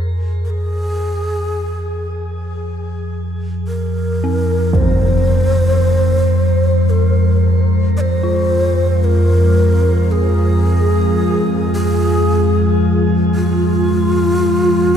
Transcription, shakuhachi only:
0, 0, Header, 1, 2, 480
1, 0, Start_track
1, 0, Key_signature, -4, "minor"
1, 0, Tempo, 1071429
1, 208, Time_signature, 4, 2, 24, 8
1, 6703, End_track
2, 0, Start_track
2, 0, Title_t, "Shakuhachi"
2, 0, Program_c, 0, 77
2, 202, Note_on_c, 0, 70, 89
2, 224, Note_on_c, 0, 68, 97
2, 228, Note_off_c, 0, 70, 0
2, 1147, Note_off_c, 0, 68, 0
2, 1646, Note_on_c, 0, 70, 93
2, 2128, Note_on_c, 0, 72, 101
2, 2135, Note_off_c, 0, 70, 0
2, 3089, Note_on_c, 0, 70, 82
2, 3095, Note_off_c, 0, 72, 0
2, 3447, Note_off_c, 0, 70, 0
2, 3571, Note_on_c, 0, 74, 84
2, 3587, Note_on_c, 0, 72, 91
2, 3591, Note_off_c, 0, 74, 0
2, 4052, Note_on_c, 0, 70, 97
2, 4058, Note_off_c, 0, 72, 0
2, 4531, Note_on_c, 0, 68, 98
2, 4538, Note_off_c, 0, 70, 0
2, 5250, Note_off_c, 0, 68, 0
2, 5259, Note_on_c, 0, 68, 99
2, 5834, Note_off_c, 0, 68, 0
2, 5982, Note_on_c, 0, 65, 92
2, 6703, Note_off_c, 0, 65, 0
2, 6703, End_track
0, 0, End_of_file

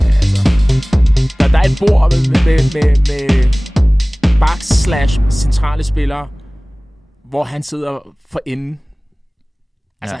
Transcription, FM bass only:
0, 0, Header, 1, 2, 480
1, 0, Start_track
1, 0, Tempo, 472441
1, 943, Time_signature, 4, 2, 24, 8
1, 10063, End_track
2, 0, Start_track
2, 0, Title_t, "FM bass"
2, 0, Program_c, 0, 39
2, 223, Note_on_c, 0, 43, 81
2, 463, Note_on_c, 0, 31, 88
2, 478, Note_off_c, 0, 43, 0
2, 562, Note_off_c, 0, 31, 0
2, 703, Note_on_c, 0, 48, 92
2, 802, Note_off_c, 0, 48, 0
2, 943, Note_on_c, 0, 36, 98
2, 1128, Note_off_c, 0, 36, 0
2, 1183, Note_on_c, 0, 48, 82
2, 1282, Note_off_c, 0, 48, 0
2, 1423, Note_on_c, 0, 36, 86
2, 1608, Note_off_c, 0, 36, 0
2, 1662, Note_on_c, 0, 48, 84
2, 1762, Note_off_c, 0, 48, 0
2, 1903, Note_on_c, 0, 36, 83
2, 2003, Note_off_c, 0, 36, 0
2, 2142, Note_on_c, 0, 48, 79
2, 2383, Note_on_c, 0, 36, 85
2, 2398, Note_off_c, 0, 48, 0
2, 2482, Note_off_c, 0, 36, 0
2, 2622, Note_on_c, 0, 48, 99
2, 2722, Note_off_c, 0, 48, 0
2, 4782, Note_on_c, 0, 31, 97
2, 6182, Note_off_c, 0, 31, 0
2, 10063, End_track
0, 0, End_of_file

